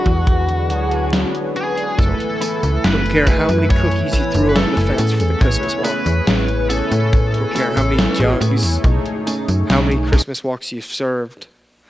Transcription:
Already playing: ambient pad D3 F#3 G#3 E4, analog polysynth D4 F#4 G#4 B4, lead electric guitar F#4
0.06 fm bass E2, kick, closed hi-hat
0.27 kick, closed hi-hat
0.49 closed hi-hat
0.69 fm bass D2, analog polysynth D4 F#4 G#4 C#5, closed hi-hat
0.90 analog polysynth D4 F#4 G#4 B4, closed hi-hat
1.13 snare, closed hi-hat
1.35 closed hi-hat
1.56 lead electric guitar G#4, closed hi-hat
1.77 closed hi-hat
1.97 fm bass F#1, ambient pad E3 A3 B3 G#5, analog polysynth A3 E4 B4 G#5, lead electric guitar A4, kick, closed hi-hat, tambourine
2.20 closed hi-hat
2.41 clean electric guitar A3 B3 E4 G#4, closed hi-hat, tambourine
2.63 fm bass C#2, closed hi-hat, tambourine
2.84 fm bass F#1, lead electric guitar B4, snare, closed hi-hat, tambourine
3.06 closed hi-hat
3.26 clean electric guitar A3 B3 E4 G#4, analog polysynth A3 E4 B4 G#5, kick, closed hi-hat, tambourine
3.49 fm bass F#2, closed hi-hat, tambourine
3.70 lead electric guitar C#5, kick, closed hi-hat, tambourine
3.91 closed hi-hat
4.12 clean electric guitar A3 B3 E4 A4, kick, closed hi-hat, tambourine
4.34 fm bass F#1, closed hi-hat, tambourine
4.49 lead electric guitar B4
4.56 lead electric guitar A4, snare, closed hi-hat, tambourine
4.77 fm bass F#1, closed hi-hat
4.98 fm bass A2, ambient pad C#3, clean electric guitar A3 B3 C#4 G#4, closed hi-hat, tambourine
5.20 fm bass E2, closed hi-hat, tambourine
5.40 fm bass A1, analog polysynth E4 G#4 B4 C#5, lead electric guitar C#5, kick, closed hi-hat, tambourine
5.63 closed hi-hat
5.84 clean electric guitar A3 B3 C#4 G#4, lead electric guitar B4, closed hi-hat, tambourine
6.06 fm bass E2, closed hi-hat, tambourine
6.27 fm bass A1, snare, closed hi-hat, tambourine
6.48 closed hi-hat
6.69 clean electric guitar A3 B3 C#4 G#4, analog polysynth E4 B4 C#5 G#5, lead electric guitar A4, closed hi-hat, tambourine
6.91 fm bass A2, closed hi-hat, tambourine
7.13 kick, closed hi-hat, tambourine
7.34 closed hi-hat
7.55 clean electric guitar A3 B3 C#4 F#4, closed hi-hat, tambourine
7.77 fm bass A1, closed hi-hat, tambourine
7.99 snare, closed hi-hat, tambourine
8.20 fm bass A1, closed hi-hat
8.41 fm bass A2, clean electric guitar A3 B3 C#4 G#4, closed hi-hat, tambourine
8.63 fm bass E2, closed hi-hat, tambourine
8.83 fm bass B1, analog polysynth A3 D#4 G#4 C#5, ambient pad D#4, kick, closed hi-hat, tambourine
9.06 closed hi-hat
9.27 clean electric guitar A3 C#4 D#4 G#4, closed hi-hat, tambourine
9.48 fm bass F#2, closed hi-hat, tambourine
9.70 fm bass B1, snare, closed hi-hat, tambourine
9.92 closed hi-hat
10.11 analog polysynth A3 D#4 G#4 C#5, clean electric guitar A3 C#4 D#4 G#4, kick, closed hi-hat, tambourine

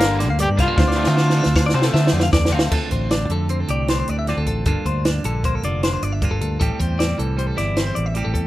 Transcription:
Already playing: fingered electric bass G1, clean electric guitar G2 A#3 D4 F4, trumpet A#4
0.00 overdriven electric guitar D3 G3 A#3 D4, clean electric guitar D3 F5, snare, closed hi-hat
0.19 clean electric guitar A#3 D5, snare, closed hi-hat
0.29 fingered electric bass D2, clean electric guitar F5
0.39 clean electric guitar G2 D5, trumpet G4, closed hi-hat
0.50 fingered electric bass G2
0.58 fingered electric bass C2, overdriven electric guitar D3 G3 A#3 D4, clean electric guitar G3 F5, trumpet F4, kick, snare, closed hi-hat
0.68 clean electric guitar A#3
0.78 fingered electric bass D2, clean electric guitar D2 D3 C4 D4 C5, kick, snare
0.88 fingered electric bass D2, clean electric guitar D5, snare
0.96 overdriven electric guitar D3 F3 A3 D4, clean electric guitar C4
1.04 fingered electric bass D3, snare
1.08 clean electric guitar E5
1.16 overdriven electric guitar D3 F3 A3 D4, clean electric guitar D4 C5, snare
1.30 snare
1.37 clean electric guitar D4 A4
1.43 fingered electric bass D2, snare
1.55 clean electric guitar D3 C5, kick, snare
1.66 clean electric guitar D5, snare
1.74 fingered electric bass C3, overdriven electric guitar D3 F3 A3 D4, clean electric guitar C4 C5
1.82 clean electric guitar A4, snare
1.93 overdriven electric guitar D3 F3 A3 D4, clean electric guitar D3 E5, fingered electric bass D3, snare
2.07 snare
2.13 fingered electric bass F2, clean electric guitar C4 D5
2.20 clean electric guitar F5, snare
2.33 clean electric guitar D2 D5, fingered electric bass E2, kick, snare
2.45 snare
2.51 fingered electric bass D2, overdriven electric guitar D3 F3 A3 D4, clean electric guitar F5
2.55 clean electric guitar C4
2.59 snare
2.71 clean electric guitar D2 C4 D4 F4 A4, fingered electric bass D2, kick, crash
2.91 fingered electric bass A1, clean electric guitar C5, kick, closed hi-hat
3.11 clean electric guitar D4 D5, snare, closed hi-hat
3.29 fingered electric bass F2, clean electric guitar D3 A4, closed hi-hat
3.49 clean electric guitar C4 C5, closed hi-hat
3.60 clean electric guitar A4
3.68 fingered electric bass C2, clean electric guitar A2 G4 D5, closed hi-hat
3.88 clean electric guitar D4 C5, snare, closed hi-hat
4.00 clean electric guitar C5
4.08 fingered electric bass D2, clean electric guitar D5, closed hi-hat
4.19 clean electric guitar E5
4.27 clean electric guitar D2 C4 D4 F4 D5, snare, closed hi-hat
4.37 fingered electric bass D2, clean electric guitar A4
4.46 fingered electric bass A1, clean electric guitar A4, kick, closed hi-hat
4.65 fingered electric bass G1, clean electric guitar G2 A#3 D4 F4 A4, kick, closed hi-hat
4.86 fingered electric bass D2, clean electric guitar C5, kick, closed hi-hat
5.05 clean electric guitar D4 D5, snare, closed hi-hat
5.24 fingered electric bass A#1, clean electric guitar D3 A4, closed hi-hat
5.44 clean electric guitar A#3 C5, kick, closed hi-hat
5.55 clean electric guitar A4
5.63 fingered electric bass F1, clean electric guitar D3 F4 D5, closed hi-hat
5.83 clean electric guitar D4 C5, snare, closed hi-hat
5.93 clean electric guitar C5
6.02 fingered electric bass G1, clean electric guitar D5, closed hi-hat
6.12 clean electric guitar E5
6.22 clean electric guitar G2 A#3 D4 F4 D5, kick, closed hi-hat
6.31 fingered electric bass G1, clean electric guitar A4
6.41 fingered electric bass D2, clean electric guitar A4, closed hi-hat
6.60 fingered electric bass A1, clean electric guitar A2 G3 C4 G4 A4, kick, closed hi-hat
6.79 fingered electric bass E2, clean electric guitar C5, kick, closed hi-hat
6.99 clean electric guitar C4 D5, snare, closed hi-hat
7.18 fingered electric bass C2, clean electric guitar E3 A4, closed hi-hat
7.37 clean electric guitar G3 C5, closed hi-hat
7.47 clean electric guitar A4
7.56 fingered electric bass G1, clean electric guitar E2 E4 D5, snare, closed hi-hat
7.76 clean electric guitar C4 C5, snare, closed hi-hat
7.87 clean electric guitar C5
7.95 fingered electric bass A1, clean electric guitar D5, closed hi-hat
8.06 clean electric guitar E5
8.14 clean electric guitar A2 G3 C4 G4 D5, closed hi-hat
8.24 fingered electric bass A1, clean electric guitar A4
8.34 fingered electric bass E2, clean electric guitar A4, kick, closed hi-hat

